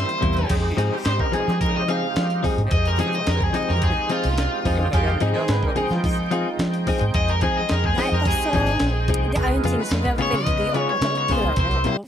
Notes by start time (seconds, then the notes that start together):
Already playing: G3 A#3 C4 E4 C5
0.09 closed hi-hat
0.21 E2 C3 G3 A#3 E4, kick, closed hi-hat
0.37 closed hi-hat
0.49 F2 G#3 C4 D#4 F4 G4 G#4, kick, closed hi-hat, crash
0.77 G#2 F3 C4 D#4 G#4, closed hi-hat
0.91 G3 D#4 F4 G4
1.05 G#2 C5, snare, closed hi-hat
1.19 A#4, kick
1.32 F3 C4 D#4 G#4, muted fingered electric bass stroke, closed hi-hat
1.48 F3, snare
1.61 F3 D#4 F4 A#4, kick, closed hi-hat
1.76 D#5
1.88 F3 C4 D#4 G#4 F5, closed hi-hat
2.16 F3, snare, closed hi-hat
2.30 closed hi-hat
2.43 F3 C4 D#4 G#4, kick, open hi-hat
2.58 G#2, closed hi-hat
2.71 F2 G#3 D#4 F4 G#4 D#5, kick, closed hi-hat
2.85 A#4, closed hi-hat
2.98 F3 C4 D#4 G#4, closed hi-hat
3.12 F3 G#3 D#4 F4 D#5
3.27 F2 A#4, snare, closed hi-hat
3.41 G#4, kick
3.53 F3 C4 D#4 G#4 D#5, closed hi-hat
3.69 F2 A#4, snare
3.82 F3 D#4 F4 G#4, kick, closed hi-hat
4.09 F3 C4 D#4 F4 G#4, closed hi-hat
4.24 C2, closed hi-hat
4.38 snare, closed hi-hat
4.65 F2 F3 C4 D#4 G#4, kick, open hi-hat
4.92 F2 G3 G#3 C4 D#4 F4 G4 G5 G#5, kick, closed hi-hat
5.07 F5
5.20 G#2 F3 C4 D#4 G#4 D#5, closed hi-hat
5.33 G#3 D#4 F4 G#4 C5
5.48 G#2 B4, snare, closed hi-hat
5.63 A#4, kick
5.76 F3 C4 D#4 G#4, muted fingered electric bass stroke, closed hi-hat
5.91 F3 F4, snare
6.03 F3 D#4 F4, kick, closed hi-hat
6.31 F3 C4 D#4 F4 G#4, closed hi-hat
6.59 F3, snare, closed hi-hat
6.74 closed hi-hat
6.87 F3 C4 D#4 G#4, kick, open hi-hat
7.01 G#2, closed hi-hat
7.13 F2 G#3 D#4 F4 G#4 D#5, kick, closed hi-hat
7.28 A#4, closed hi-hat
7.41 F3 C4 D#4 G#4, kick, closed hi-hat
7.57 G#3 D#4 F4 G#4 D#5
7.69 F2 A#4, snare, closed hi-hat
7.84 G#4, kick
7.98 F3 C4 D#4 G#4 D#5, open hi-hat
8.12 F2 A#4
8.26 G3 D#4 F4 G4 G#4, kick, closed hi-hat
8.53 G#1 F3 C4 D#4 G#4, kick, closed hi-hat
8.67 snare, closed hi-hat
8.79 A#1, snare, closed hi-hat
9.08 C2 F3 C4 D#4 G#4, kick, closed hi-hat
9.36 C#2 G#3 B3 C#4 D#4 F4 B4, kick, closed hi-hat
9.64 F2 C#3 B3 F4 G#4, closed hi-hat
9.77 B3 C#4 F4 B4
9.91 F2, snare, closed hi-hat
10.05 kick
10.18 C#3 B3 F4 G#4 C#5, muted fingered electric bass stroke, closed hi-hat
10.33 C#3 D#5
10.44 B3 C#4 F4 B4, kick, closed hi-hat
10.74 C#3 B3 F4 G#4, closed hi-hat
10.90 C#5
11.01 C#3, snare, closed hi-hat
11.15 C#5, closed hi-hat
11.28 C#3 B3 F4 G#4 C5, kick, open hi-hat
11.42 C#2, closed hi-hat
11.56 C2 A#3 C4 E4 G4 A#4 C5, kick, closed hi-hat
11.71 closed hi-hat
11.84 C3 G3 A#3 E4 C5, closed hi-hat